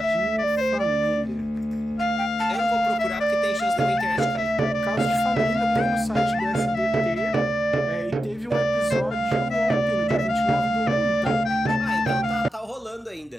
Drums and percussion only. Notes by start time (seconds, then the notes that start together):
3.78 frame drum
3.99 frame drum
4.18 frame drum
4.39 frame drum
4.59 frame drum
4.97 frame drum
5.17 frame drum
5.36 frame drum
5.56 frame drum
5.75 frame drum
6.15 frame drum
6.36 frame drum
6.55 frame drum
6.75 frame drum
6.94 frame drum
7.34 frame drum
7.73 frame drum
8.12 frame drum
8.32 frame drum
8.52 frame drum
8.92 frame drum
9.31 frame drum
9.51 frame drum
9.70 frame drum
10.10 frame drum
10.49 frame drum
10.69 frame drum
10.87 frame drum
11.26 frame drum
11.65 frame drum
11.86 frame drum
12.06 frame drum
12.45 frame drum